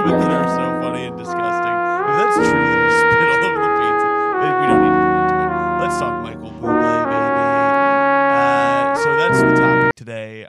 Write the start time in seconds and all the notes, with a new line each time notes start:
Already playing: G#4
0.04 F2 F3 B3
0.08 D#4 G#4
1.27 F4
2.03 G#4
2.35 E2 E3 A#3 D4 A#4
2.40 G#4
3.56 G#4
4.34 F#4
4.67 D#2 D#3 F#3 C#4
4.72 F5
5.49 F4
6.63 A#3 D#4 F4 F#4
7.05 C#4
8.98 A#4
9.29 C2 C3
9.33 F#3 A#3
9.40 D#4